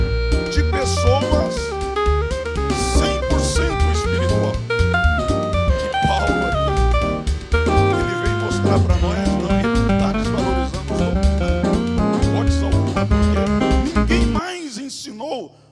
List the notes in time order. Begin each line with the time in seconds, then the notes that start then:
Already playing: A#4
0.06 A#1
0.31 D2 F3 D4 D#4 G4, kick, hi-hat pedal, ride
0.46 muted upright bass stroke, ride
0.56 D#2, kick
0.72 G4
0.81 F2, kick, hi-hat pedal, ride
0.96 D5, ride
1.06 G2, kick, ride
1.21 C5, snare, ride
1.31 D#2 F3 G3 A#3 D4 G4, hi-hat pedal
1.46 ride
1.56 D2 A#4, kick, ride
1.71 G4
1.81 C2, kick, hi-hat pedal, ride
1.96 G#4, ride
2.06 D2, kick, ride
2.21 A#4
2.31 D#2 C5, kick, hi-hat pedal, ride
2.45 A#4, ride
2.55 C#2 G#4, kick, ride
2.70 G4, snare, ride
2.80 B1, hi-hat pedal
2.95 D#3 A#3 C4 D4 G4 D5, kick, ride
3.05 C2, ride
3.22 C5
3.30 C#2 D#3 A#3 C4 D4 G4, kick, hi-hat pedal, ride
3.45 ride
3.55 D2 A#4, kick, ride
3.63 C2
3.70 A#1 G4
3.80 D#2, kick, hi-hat pedal, ride
3.94 G#4, ride
4.04 F2 A#4, kick, ride
4.13 snare
4.19 C5, snare
4.29 G#2 F3 G#3 C4 D#4 G#4, kick, hi-hat pedal, ride
4.43 ride
4.54 A#2, kick, ride
4.70 A#4
4.79 F2, kick, hi-hat pedal, ride
4.93 F5, ride
5.04 D#2, kick, ride
5.11 D2
5.18 A#1 D#5, snare
5.28 G2 F3 A#3 D4 D#4 G4, kick, hi-hat pedal, ride
5.43 ride
5.53 F2 D5, kick, ride
5.68 C5, kick, crash
5.77 D#2, hi-hat pedal
5.92 G5, ride
6.02 D2, kick, ride
6.17 F5, ride
6.27 C2 F3 G#3 C4 D4 G#4, kick, hi-hat pedal, ride
6.42 ride
6.52 C#2 D#5, kick, ride
6.69 G4
6.76 A#1, kick, hi-hat pedal, ride
6.91 D5, ride
7.01 C2 D#3 G3 A#3 C4 G4, kick, ride
7.16 muted upright bass stroke
7.27 D2, kick, hi-hat pedal, ride
7.41 muted upright bass stroke, ride
7.51 D#2 A#4, kick, ride
7.66 D#3 G3 A#3 C4 G4, snare, ride
7.76 G2, hi-hat pedal
7.85 snare
7.90 F4, snare, ride
8.01 A#2, kick, ride
8.25 G#2, kick, hi-hat pedal, ride
8.40 ride
8.50 G2, snare
8.65 D3 G#3 A#3 C4 G4, snare
8.75 F2, snare, hi-hat pedal
8.90 kick, crash
9.00 D#2 F3, kick
9.16 G3
9.25 D2 D#3 G3 A#3 D4 F4, kick, hi-hat pedal, ride
9.39 F3, ride
9.49 A#1 G3, kick, ride
9.63 A#3, muted upright bass stroke
9.75 G#1, kick, hi-hat pedal, ride
9.89 G3, ride
9.99 G1, kick, ride
10.14 A3
10.24 A#1 A#3, kick, hi-hat pedal, ride
10.38 C4, snare, ride
10.49 C2
10.74 C#2, kick, hi-hat pedal, ride
10.88 F3 G#3 C4 D#4 G4, ride
10.98 F2 F3, kick, snare, ride
11.13 G3, kick
11.23 D2, kick, hi-hat pedal, ride
11.38 F3, ride
11.48 D#2, kick, ride
11.63 F3 G3 G#3 C4 D#4 G4, snare
11.73 F2 A#3, kick, hi-hat pedal, ride
11.87 ride
11.97 A#2 F3 G#3 A#3 C#4 G#4, kick, ride
12.12 snare
12.17 C4
12.22 G#2 C#4, kick, hi-hat pedal, ride
12.47 D#2, kick, ride
12.72 G2 D#3 G3 A#3 C#4 E4, kick, hi-hat pedal, ride
12.87 snare, ride
12.96 G#2 G3, kick, ride
13.10 G#3, kick, crash
13.21 D#2, hi-hat pedal
13.36 G3, ride
13.46 D2 G#3, kick, ride
13.60 D#3 G3 G#3 C4 G4, muted upright bass stroke, snare
13.70 C2, kick, hi-hat pedal, ride
13.85 muted upright bass stroke, snare, ride
13.95 A#1 G#3, kick, ride
14.10 D3 G#3 A#3 C4 F4
14.20 G#1, kick, hi-hat pedal, ride
14.34 G#3, ride